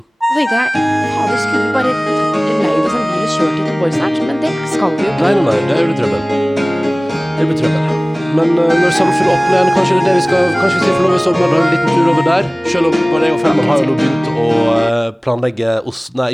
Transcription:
0.23 A#5
0.49 G5
0.74 G#1 G#3 A#3 D#4 G#4 G#5
1.01 A#3 D#4 G#4
1.27 G#2 G#3 A#3 D#4 G#4 F5
1.53 A#3 D#4 G#4
1.73 F5
1.80 D#2 G#3 A#3 D#4 G#4 D#5
2.06 A#3 D#4 G#4
2.33 G#3 A#3 D#4 G#4 C#5
2.60 A#3 D#4 G#4 C#5
2.85 D#2 D#3 A#3 D#4 G4 D#5
3.12 A#3 D#4 G4
3.39 D#3 A#3 D#4 G4
3.65 A#3 D#4 G4
3.92 A#1 D#3 A#3 D#4 G4
4.20 A#3 D#4 G4
4.45 D#3 A#3 D#4 G4
4.71 A#3 D#4 G4
4.98 C#2 C#3 F3 G#3 C#4 G#4
5.24 G#3 C#4 G#4
5.51 C#3 F3 G#3 C#4 G#4
5.76 G#3 C#4 G#4
6.03 G#1 F3 G#3 C#4 G#4
6.29 G#3 C#4 G#4
6.56 C#3 F3 G#3 C#4 G#4
6.83 G#3 C#4 G#4
7.09 D#2 D#3 A#3 D#4 G#4
7.37 A#3 D#4 G#4
7.63 D#3 A#3 D#4 G#4
7.88 A#3 D#4 G#4
8.14 D#2 D#3 A#3 D#4 G4
8.42 A#3 D#4 G4
8.70 D#2 D#3 A#3 D#4 G4 G5
8.95 C#2 A#3 D#4 G4 G#5
9.22 C#2 C#3 F3 A#3 F4 G#4, kick
9.49 A#3 F4 G#4
9.75 C#3 F3 A#3 F4 G#4 A#5, snare
10.02 A#3 F4 G#4 G#5, kick
10.27 G#1 F3 A#3 F4 G#4 G5, kick
10.55 A#3 F4 G#4 F5
10.81 C#3 F3 A#3 F4 G#4 C#5, snare
11.08 A#3 F4 G#4 D#5
11.33 C#2 C#3 F3 A#3 F4 A#4 C#5, kick
11.60 A#3 F4 A#4 F5
11.86 C#3 F3 A#3 F4 A#4 A#5, snare
12.13 A#3 F4 A#4, kick
12.39 F2 F3 A#3 F4 A#4, kick
12.65 A#3 F4 A#4
12.92 C#3 F3 A#3 F4 A#4, snare
13.18 A#3 F4 A#4
13.45 D#2 D#3 G3 A#3 D#4 G4, kick
13.71 A#3 D#4 G4
13.98 D#3 G3 A#3 D#4 G4, snare
14.23 A#3 D#4 G4, kick
14.49 A#1 G3 A#3 D#4 G4, kick
14.76 A#3 D#4 G4

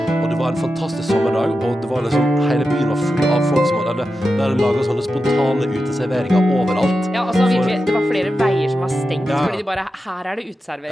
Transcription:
Already playing: E4
0.07 E3 D4
0.56 E3
0.92 D4
1.08 A2 A#3 E4 G4
1.61 A#2
1.95 C#3
2.11 D3 F4 A4 C5
2.65 D3
2.70 F4
3.01 F3
3.17 D3
3.22 D5
3.56 C5
3.70 A#2
4.05 A2
4.21 G#2 A#4
4.59 G#4
4.73 A#2
5.08 B2
5.24 C#3 B3 D#4 G#4
5.75 C#3
6.14 B3
6.29 F#3 D#4 G#4
6.68 C5
6.81 F#3 C#5
7.33 F#3 A#4
7.70 D#4
7.86 D#3 G#4
8.22 C#3
8.39 C3 G4
8.90 D3
9.26 D#3
9.43 F3

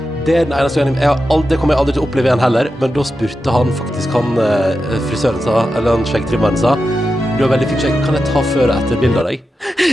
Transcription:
Already playing: D#2 D#3 D#4 F#4 A#4 F#5
0.09 F#4 A#4 D#5
0.32 D#4 F#4 A#4 F#5
0.54 C2 C3 G4 C5
0.58 E5
0.79 E4 E5 G5
1.03 G4 C5 E5
1.25 E4 C5 E5 G5
1.48 G4 C5 E5
1.71 E4 C5 E5 G5
1.95 G1 G2 B3 B4
1.99 B5
2.19 D4 D5 G5
2.42 B3 G4 B4
2.48 B5
2.68 D4 B4 D5 G5
2.92 C#2 C#3 G#4 B4 F5
3.16 F4 G#4 B4 C#5
3.20 G#5
3.41 F#1 F#2 C#3 F#3 A#3 F#4 A#4 C#5
3.55 C#3
3.67 F#4
3.79 C#3
3.89 F#1 F#2 F#3 D#4 C#5 D#5
4.04 F#5
4.15 C#5
4.27 C#6
4.36 F#1 F#2 C#3 F#3 C#4 C#5 F#5
4.61 F#4
4.73 C#3
4.82 D2 D3 B3 B4 D5
4.97 A3
5.08 F#4
5.30 D2 D3 F#3 A3 A4
5.43 F#5
5.54 A5
5.78 D2 D3 A5
5.90 F#5
6.14 F#4
6.24 A1 A2 E3 C#4 C#5
6.37 E3
6.49 E4
6.60 A4
6.70 A1 A3 F#4 F#5
6.95 A5
7.07 C#6
7.17 A1 C#3 A3 E4 E5
7.42 A4
7.53 E4
7.63 C#2 C#3 F#3 D#4 D#5
7.77 G#3
7.88 E4
7.99 G#4
8.09 C#2 E3 C#4 C#5
8.23 E5
8.34 G#5
8.46 C#6
8.57 C#2 G#3 G#5
8.69 E5
8.80 G#4
8.91 E4
9.02 F#1 F#2 C#3 F#3 A#3 F#4 A#4 C#5
9.15 C#3

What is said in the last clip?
det er den eneste gangen jeg har aldri, Det kommer jeg aldri til å oppleve igjen heller, men da spurte han faktisk han frisøren sa, eller han skjeggtrimmeren sa Du har veldig fint skjegg. Kan jeg ta før og etter bilde av deg?